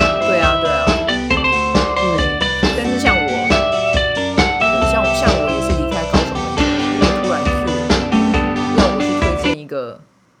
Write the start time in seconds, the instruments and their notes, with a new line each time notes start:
Already playing: tine electric piano E2
0.00 clean electric guitar G4 D5, lead electric guitar E5
0.21 tine electric piano G2, clean electric guitar E4 C5, open hi-hat
0.42 lead electric guitar E5, kick, closed hi-hat
0.65 tine electric piano D2, clean electric guitar D4 B4, open hi-hat
0.87 tine electric piano E2, clean electric guitar E4 A4, kick, snare, closed hi-hat
1.08 tine electric piano C2, clean electric guitar B3 G4, lead electric guitar D5, open hi-hat
1.30 tine electric piano D2, clean electric guitar C4 A4, lead electric guitar C5, kick, closed hi-hat
1.37 lead electric guitar D5
1.44 lead electric guitar C5
1.52 clean electric guitar A3 F#4, open hi-hat
1.74 clean electric guitar F#4 D5, kick, snare, closed hi-hat
1.96 tine electric piano D2, clean electric guitar F#4 D5, lead electric guitar C5, open hi-hat
2.18 lead electric guitar D5, kick, closed hi-hat
2.40 tine electric piano C2, clean electric guitar D4 B4, lead electric guitar D5, open hi-hat
2.63 tine electric piano D2, clean electric guitar C4 A4, kick, snare, closed hi-hat
2.84 tine electric piano F#2, clean electric guitar A3 F#4, open hi-hat
3.06 tine electric piano G2, clean electric guitar D4 A4, lead electric guitar F#5, kick, closed hi-hat, tambourine
3.28 clean electric guitar A#3 G4, open hi-hat, tambourine
3.50 clean electric guitar G4 D5, lead electric guitar E5, kick, snare, closed hi-hat, tambourine
3.72 tine electric piano A#2, clean electric guitar F#4 D5, open hi-hat, tambourine
3.93 lead electric guitar D5, kick, closed hi-hat, tambourine
4.15 tine electric piano F#2, clean electric guitar D4 A#4, open hi-hat, tambourine
4.38 clean electric guitar D4 A4, lead electric guitar F#5, kick, snare, closed hi-hat, tambourine
4.60 tine electric piano A#1, clean electric guitar A#3 G4, lead electric guitar E5, open hi-hat, tambourine
4.82 tine electric piano C2, clean electric guitar C4 A4, kick, closed hi-hat, tambourine
5.04 clean electric guitar B3 G4, open hi-hat, tambourine
5.26 clean electric guitar G4 D5, kick, snare, closed hi-hat, tambourine
5.48 tine electric piano C2, clean electric guitar E4 C5, open hi-hat, tambourine
5.70 kick, closed hi-hat, tambourine
5.91 tine electric piano B1, clean electric guitar D4 B4, open hi-hat
6.14 tine electric piano C2, clean electric guitar C4 A4, kick, snare, closed hi-hat, tambourine
6.35 tine electric piano E2, clean electric guitar B3 G4, open hi-hat, tambourine
6.57 tine electric piano G2, clean electric guitar D4 A4, lead electric guitar D4, kick, crash, tambourine
6.79 clean electric guitar B3 G4, open hi-hat, tambourine
6.91 tine electric piano G2
7.01 tine electric piano G3, lead electric guitar B3, clean electric guitar G4 D5, kick, snare, closed hi-hat, tambourine
7.23 tine electric piano G2, clean electric guitar F#4 D5, open hi-hat, tambourine
7.45 tine electric piano D2, lead electric guitar B3, kick, closed hi-hat, tambourine
7.67 tine electric piano E2, clean electric guitar D4 B4, open hi-hat, tambourine
7.90 tine electric piano F#2, clean electric guitar D4 A4, kick, snare, closed hi-hat, tambourine
8.12 tine electric piano F#2, lead electric guitar A3, clean electric guitar B3 G4, open hi-hat, tambourine
8.34 tine electric piano G2, lead electric guitar B3, clean electric guitar D4 A4, kick, closed hi-hat, tambourine
8.56 clean electric guitar B3 G4, open hi-hat, tambourine
8.67 tine electric piano G2
8.78 tine electric piano G3, clean electric guitar G4 D5, kick, snare, closed hi-hat, tambourine
9.00 tine electric piano G2, lead electric guitar D4, clean electric guitar F#4 D5, open hi-hat, tambourine
9.22 tine electric piano D2, lead electric guitar E4, kick, closed hi-hat, tambourine
9.43 tine electric piano E2, clean electric guitar D4 B4, lead electric guitar D4, open hi-hat, tambourine